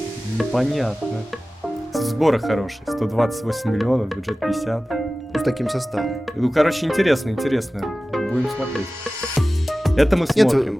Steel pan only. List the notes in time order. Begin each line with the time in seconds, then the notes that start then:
0.40 D#5
0.71 D#5
1.02 F5
1.64 F5
1.95 D5
2.43 F5
2.88 D5
3.19 D5
3.49 C5
4.42 D#5
4.90 F5
5.35 D#5
5.66 D#5
5.97 F5
6.59 D#5
6.90 C5
7.38 C5
7.83 G#4
8.13 C5
8.44 G#4
9.68 D#5